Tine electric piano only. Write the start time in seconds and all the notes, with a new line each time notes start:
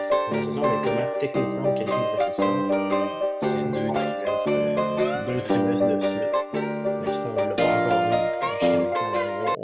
0.31 D2
1.35 C2
2.38 G2
3.42 D2
4.46 D2
5.50 G2
6.54 D2
7.58 A#1
8.62 F2